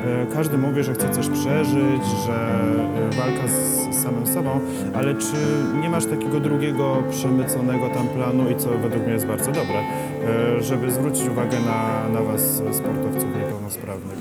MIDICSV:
0, 0, Header, 1, 2, 480
1, 0, Start_track
1, 0, Tempo, 494641
1, 952, Time_signature, 4, 2, 24, 8
1, 13116, End_track
2, 0, Start_track
2, 0, Title_t, "Steel-string acoustic guitar"
2, 0, Program_c, 0, 25
2, 0, Note_on_c, 0, 45, 71
2, 0, Note_on_c, 0, 52, 67
2, 0, Note_on_c, 0, 57, 59
2, 0, Note_on_c, 0, 61, 66
2, 0, Note_on_c, 0, 69, 61
2, 282, Note_off_c, 0, 61, 0
2, 294, Note_on_c, 0, 61, 57
2, 471, Note_off_c, 0, 45, 0
2, 477, Note_on_c, 0, 47, 55
2, 770, Note_off_c, 0, 47, 0
2, 777, Note_on_c, 0, 45, 57
2, 933, Note_off_c, 0, 61, 0
2, 933, Note_off_c, 0, 69, 0
2, 935, Note_off_c, 0, 52, 0
2, 938, Note_off_c, 0, 57, 0
2, 957, Note_off_c, 0, 45, 0
2, 960, Note_on_c, 0, 50, 65
2, 961, Note_on_c, 0, 43, 72
2, 972, Note_on_c, 0, 59, 61
2, 978, Note_on_c, 0, 62, 63
2, 983, Note_on_c, 0, 65, 66
2, 1263, Note_off_c, 0, 65, 0
2, 1268, Note_off_c, 0, 62, 0
2, 1268, Note_on_c, 0, 62, 64
2, 1429, Note_off_c, 0, 43, 0
2, 1440, Note_on_c, 0, 43, 76
2, 1446, Note_off_c, 0, 62, 0
2, 1446, Note_on_c, 0, 62, 64
2, 1743, Note_off_c, 0, 62, 0
2, 1754, Note_on_c, 0, 62, 59
2, 1916, Note_off_c, 0, 43, 0
2, 1933, Note_on_c, 0, 43, 68
2, 2222, Note_off_c, 0, 62, 0
2, 2233, Note_on_c, 0, 62, 59
2, 2387, Note_off_c, 0, 43, 0
2, 2399, Note_on_c, 0, 43, 74
2, 2694, Note_on_c, 0, 65, 57
2, 2853, Note_off_c, 0, 43, 0
2, 2853, Note_off_c, 0, 65, 0
2, 2860, Note_off_c, 0, 59, 0
2, 2863, Note_off_c, 0, 62, 0
2, 2870, Note_on_c, 0, 38, 70
2, 2871, Note_on_c, 0, 57, 60
2, 3023, Note_off_c, 0, 57, 0
2, 3023, Note_on_c, 0, 60, 55
2, 3178, Note_on_c, 0, 66, 66
2, 3348, Note_off_c, 0, 38, 0
2, 3353, Note_off_c, 0, 60, 0
2, 3360, Note_on_c, 0, 38, 81
2, 3369, Note_on_c, 0, 60, 65
2, 3653, Note_off_c, 0, 66, 0
2, 3659, Note_on_c, 0, 69, 57
2, 3827, Note_off_c, 0, 38, 0
2, 3839, Note_on_c, 0, 38, 71
2, 4124, Note_off_c, 0, 60, 0
2, 4135, Note_on_c, 0, 60, 55
2, 4313, Note_off_c, 0, 38, 0
2, 4317, Note_on_c, 0, 42, 64
2, 4606, Note_off_c, 0, 42, 0
2, 4610, Note_on_c, 0, 43, 53
2, 4774, Note_off_c, 0, 60, 0
2, 4791, Note_on_c, 0, 45, 76
2, 4793, Note_off_c, 0, 43, 0
2, 4796, Note_off_c, 0, 50, 0
2, 4797, Note_on_c, 0, 61, 64
2, 5081, Note_off_c, 0, 69, 0
2, 5085, Note_on_c, 0, 62, 55
2, 5185, Note_off_c, 0, 62, 0
2, 5185, Note_on_c, 0, 64, 48
2, 5255, Note_off_c, 0, 45, 0
2, 5262, Note_off_c, 0, 61, 0
2, 5267, Note_on_c, 0, 45, 80
2, 5274, Note_on_c, 0, 61, 62
2, 5567, Note_off_c, 0, 64, 0
2, 5571, Note_on_c, 0, 69, 59
2, 5750, Note_off_c, 0, 45, 0
2, 5760, Note_on_c, 0, 45, 68
2, 6049, Note_off_c, 0, 61, 0
2, 6069, Note_on_c, 0, 61, 54
2, 6236, Note_off_c, 0, 45, 0
2, 6246, Note_on_c, 0, 45, 65
2, 6529, Note_off_c, 0, 69, 0
2, 6543, Note_on_c, 0, 69, 60
2, 6698, Note_off_c, 0, 69, 0
2, 6701, Note_off_c, 0, 61, 0
2, 6719, Note_off_c, 0, 45, 0
2, 6725, Note_on_c, 0, 38, 73
2, 6733, Note_on_c, 0, 60, 57
2, 7022, Note_on_c, 0, 66, 54
2, 7191, Note_off_c, 0, 38, 0
2, 7195, Note_on_c, 0, 38, 79
2, 7205, Note_off_c, 0, 60, 0
2, 7209, Note_on_c, 0, 60, 65
2, 7495, Note_off_c, 0, 66, 0
2, 7499, Note_on_c, 0, 69, 59
2, 7662, Note_off_c, 0, 38, 0
2, 7666, Note_on_c, 0, 38, 67
2, 7969, Note_off_c, 0, 60, 0
2, 7973, Note_on_c, 0, 60, 62
2, 8147, Note_off_c, 0, 38, 0
2, 8151, Note_on_c, 0, 38, 72
2, 8454, Note_off_c, 0, 69, 0
2, 8458, Note_on_c, 0, 66, 58
2, 8637, Note_off_c, 0, 38, 0
2, 8641, Note_on_c, 0, 38, 75
2, 8644, Note_off_c, 0, 60, 0
2, 8648, Note_on_c, 0, 60, 65
2, 8677, Note_off_c, 0, 66, 0
2, 8940, Note_on_c, 0, 66, 64
2, 9105, Note_off_c, 0, 38, 0
2, 9106, Note_off_c, 0, 60, 0
2, 9109, Note_on_c, 0, 38, 74
2, 9110, Note_on_c, 0, 57, 63
2, 9257, Note_off_c, 0, 57, 0
2, 9257, Note_on_c, 0, 60, 50
2, 9399, Note_off_c, 0, 66, 0
2, 9403, Note_on_c, 0, 69, 60
2, 9587, Note_off_c, 0, 38, 0
2, 9591, Note_on_c, 0, 38, 75
2, 9886, Note_off_c, 0, 60, 0
2, 9904, Note_on_c, 0, 60, 60
2, 10078, Note_off_c, 0, 38, 0
2, 10082, Note_on_c, 0, 38, 75
2, 10383, Note_off_c, 0, 69, 0
2, 10386, Note_on_c, 0, 66, 57
2, 10547, Note_off_c, 0, 38, 0
2, 10551, Note_on_c, 0, 38, 79
2, 10562, Note_off_c, 0, 60, 0
2, 10566, Note_on_c, 0, 60, 63
2, 10595, Note_off_c, 0, 66, 0
2, 10863, Note_on_c, 0, 66, 65
2, 11032, Note_off_c, 0, 38, 0
2, 11035, Note_off_c, 0, 60, 0
2, 11035, Note_on_c, 0, 38, 78
2, 11039, Note_on_c, 0, 57, 59
2, 11172, Note_off_c, 0, 57, 0
2, 11172, Note_on_c, 0, 60, 54
2, 11338, Note_off_c, 0, 66, 0
2, 11342, Note_on_c, 0, 69, 60
2, 11508, Note_off_c, 0, 38, 0
2, 11512, Note_on_c, 0, 38, 75
2, 11798, Note_off_c, 0, 60, 0
2, 11809, Note_on_c, 0, 60, 59
2, 11967, Note_off_c, 0, 38, 0
2, 11978, Note_on_c, 0, 38, 73
2, 12286, Note_off_c, 0, 69, 0
2, 12290, Note_on_c, 0, 66, 54
2, 12447, Note_off_c, 0, 38, 0
2, 12452, Note_off_c, 0, 60, 0
2, 12452, Note_off_c, 0, 66, 0
2, 12459, Note_on_c, 0, 38, 78
2, 12464, Note_on_c, 0, 60, 62
2, 12764, Note_on_c, 0, 66, 69
2, 12933, Note_off_c, 0, 38, 0
2, 12941, Note_off_c, 0, 60, 0
2, 12944, Note_on_c, 0, 38, 78
2, 12952, Note_on_c, 0, 60, 67
2, 13116, Note_off_c, 0, 38, 0
2, 13116, Note_off_c, 0, 60, 0
2, 13116, Note_off_c, 0, 66, 0
2, 13116, End_track
0, 0, End_of_file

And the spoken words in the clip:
Każdy mówi, że chce coś przeżyć, że e, walka z samym sobą, ale czy nie masz takiego drugiego przemyconego tam planu i co według mnie jest bardzo dobre, e, żeby zwrócić uwagę na, na was, e, sportowców niepełnosprawnych?